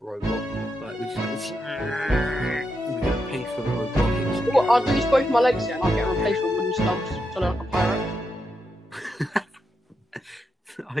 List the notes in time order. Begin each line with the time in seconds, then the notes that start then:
0.22 A1 A2 A3 C#4 E4 C#5, taiko
0.52 A1 A2 A3 C#4 A4
0.86 F#4 F#5
1.15 A1 A2 A3 E4 C#5 E5
1.77 A1 A2 A3 E4 G#4 G#5
2.08 B1 B2 F#3 D4 F#4 B4 F#5, taiko
2.39 B1 B2 F#3 B3 F#4
2.72 E4 E5
3.01 B1 B2 F#3 D4 B4 D5, taiko
3.64 B1 B2 F#3 D4
3.95 A1 A2 F#3 C#4 E4 C#5, taiko
4.25 A1 A2 F#3 C#4 A4
4.57 F#4 F#5
4.87 A1 A2 F#3 E4 C#5 E5, taiko
5.51 A1 A2 F#3 A3 E4 F#4 E5
5.83 A1 A2 E3 E4 A4 C#5 A5, taiko
6.15 A1 A2 E3 C#4 A4
6.77 A1 A2 E3 E4 C#5, taiko high
7.10 taiko low-mid
7.41 A1 A2 E3 A3 E4, taiko low
7.73 A1 A2 E3 E4 A4 C#5 A5, taiko low